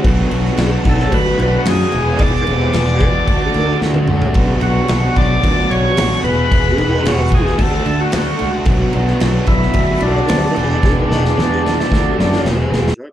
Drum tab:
CC |x-x-x-x-x-x-x-x-|x-x-x-x-x-x-----|x-x-x-x-x-x-x-x-|x-x-x-x-x-x-x-x-|
SD |---oo--o----o---|----o-------o---|----o-------o---|----o--o----o---|
T1 |----------------|-------------o--|----------------|----------------|
T2 |----------------|--------------o-|----------------|----------------|
FT |----------------|---------------o|----------------|----------------|
BD |o-----o-o-------|o-----o-o-------|o-----o-o-------|o-----o-o-------|

CC |x-x-x-x-x-x-x-x-|----------------|
SD |---oo--o----o---|o-ooo-ooo-ooo-oo|
T1 |----------------|----------------|
T2 |----------------|----------------|
FT |----------------|----------------|
BD |o-----o-o-------|o-------o-------|